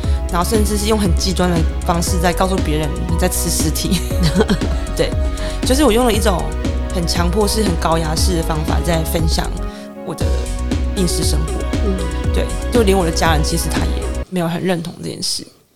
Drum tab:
CC |----------------|----------------|----------------|----------------|
HH |xxxxxxxxxxxxxxxx|xxxxxxxxxxxxxxxx|xxxxxxxxxxxxxxxx|xxxxxxxxxxxxxxxx|
SD |----o----o--o---|----o-------o---|----o----o--o---|----o-------o---|
T1 |----------------|----------------|----------------|----------------|
BD |o---o---o---o---|o---o---o---o---|o---o---o---o---|o---o---o---o---|

CC |----------------|x---------------|----------------|
HH |xxxxxxxxxxxx----|xxoxxxoxxxoxxxox|xxoxxxoxxxoxxxox|
SD |----o----o------|----o-o-----o---|----o----o--o---|
T1 |----------------|----------o--oo-|------------o-o-|
BD |o---o---o-------|o---o---o---o---|o---o---o---o---|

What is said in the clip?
然后甚至是用很极端的方式在告诉别人你在吃尸体。对，就是我用了一种很强迫式、很高压式的方法在分享我的饮食生活。嗯，对，就连我的家人其实他也没有很认同这件事，